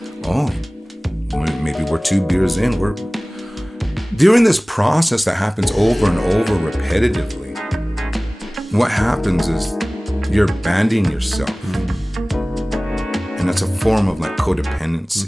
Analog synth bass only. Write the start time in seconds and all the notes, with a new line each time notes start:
0.23 A1
0.48 A1
1.05 A1
2.30 F#1
3.57 G#1
3.82 G#1
5.64 F#1
6.48 C#2
6.74 C#2
7.72 A1
8.97 F#1
9.82 C#2
10.07 C#2
11.05 B1
11.74 A#1
11.89 G1
12.31 F#1
13.15 F#2
13.41 F#2
14.39 C#2